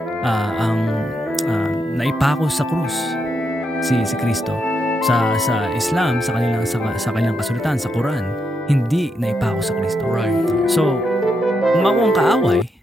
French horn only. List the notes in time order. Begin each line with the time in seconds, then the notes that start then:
0.06 F3
0.47 E3
0.86 D3
1.26 E3
2.06 E3
2.45 F3
2.65 E3
3.64 E3
4.03 G3
4.61 E3
5.01 E3
5.40 E3
5.60 F3
5.79 F3
6.19 F3
6.59 F3
6.78 G3
7.18 G3
7.58 F3
7.79 E3
8.00 D3
9.22 C5
9.43 G4
9.63 A4
10.03 G4
10.23 E4
10.43 F4
10.82 G4
11.02 B4
11.22 A4
11.42 B4
11.62 C5
11.82 G4
12.01 A4
12.21 G4
12.41 F4